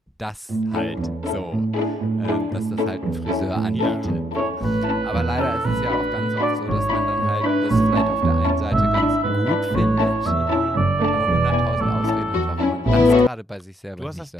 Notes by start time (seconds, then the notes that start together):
0.50 A2
0.75 C#4 E4 A4
1.01 E2
1.27 C#4 E4 A4
1.53 A2
1.78 D4 E4 G#4
2.03 A2
2.29 D4 E4 G#4
2.54 A2
2.79 C#4 E4 A4
3.05 E2
3.29 C#4 E4 A4
3.56 A2
3.81 C#4 E4 A4
4.08 E2
4.36 C#4 E4 A4 C#5
4.62 A1 A2 B4
4.86 C#4 E4 A5
5.14 E2
5.38 C#4 E4 A4 A5
5.65 A1 A2 B4
5.89 D4 F#4 B5
6.17 A2
6.42 D4 F#4 D5 B5
6.68 G#1 G#2 C#5
6.93 D4 E4 B5
7.20 G#2
7.44 D4 E4 B4 B5
7.70 A1 A2 C#5
7.96 C#4 E4 A5
8.23 E2
8.47 C#4 E4 A5
8.73 G#1 G#2 E5
8.97 D4 E4 B5
9.23 G#2 B4
9.49 D4 E4 B5
9.75 A1 A2 C#5
10.00 C#4 E4 A5
10.26 E2 E5
10.51 C#4 E4 A5
10.77 F#1 F#2 D5
11.03 A3 D4 A5
11.29 E1 E2
11.54 B3 E4 G#5
11.81 A1 A2 A4
12.07 C#4 E4 A5
12.34 E2 F#4
12.59 C#4 E4 A5
12.86 A1 B3 E4
13.12 F#4 A4 C#5 E5